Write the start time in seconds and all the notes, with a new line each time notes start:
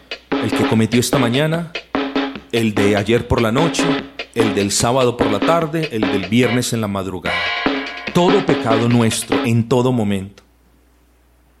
0.11 closed hi-hat, shaker
0.22 shaker
0.31 kick, snare, shaker
0.51 snare, closed hi-hat, shaker
0.62 snare
0.72 kick, shaker
0.92 closed hi-hat, shaker
1.12 kick, snare, shaker
1.32 closed hi-hat, shaker
1.53 kick, shaker
1.74 closed hi-hat, shaker
1.94 kick, snare, shaker
2.15 snare, closed hi-hat, shaker
2.35 kick, shaker
2.56 closed hi-hat, shaker
2.66 shaker
2.76 kick, snare, shaker
2.96 closed hi-hat, shaker
3.17 kick, shaker
3.38 closed hi-hat, shaker
3.58 kick, snare, shaker
3.79 snare, closed hi-hat, shaker
3.89 snare
3.99 kick, shaker
4.19 closed hi-hat, shaker
4.30 shaker
4.40 kick, snare, shaker
4.60 closed hi-hat, shaker
4.80 kick, shaker
5.01 closed hi-hat, shaker
5.21 kick, snare, shaker
5.41 snare, closed hi-hat, shaker
5.52 shaker
5.62 kick, shaker
5.83 closed hi-hat, shaker
5.93 shaker
6.03 kick, snare, shaker
6.23 closed hi-hat, shaker
6.34 shaker
6.43 kick, crash
7.26 kick, crash, shaker
7.46 closed hi-hat, shaker
7.56 closed hi-hat
7.66 kick, snare, closed hi-hat, shaker
7.76 closed hi-hat
7.86 closed hi-hat, shaker
7.97 closed hi-hat
8.07 kick, closed hi-hat, shaker
8.18 closed hi-hat
8.28 snare, closed hi-hat, shaker
8.39 closed hi-hat
8.48 kick, snare, closed hi-hat, shaker
8.59 closed hi-hat
8.70 snare, closed hi-hat, shaker
8.81 closed hi-hat
8.90 kick, closed hi-hat, shaker
9.00 closed hi-hat
9.11 closed hi-hat, shaker
9.22 closed hi-hat
9.31 kick, snare, closed hi-hat, shaker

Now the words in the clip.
el que cometió esta mañana, el de ayer por la noche, el del sábado por la tarde, el del viernes en la madrugada. Todo pecado nuestro en todo momento.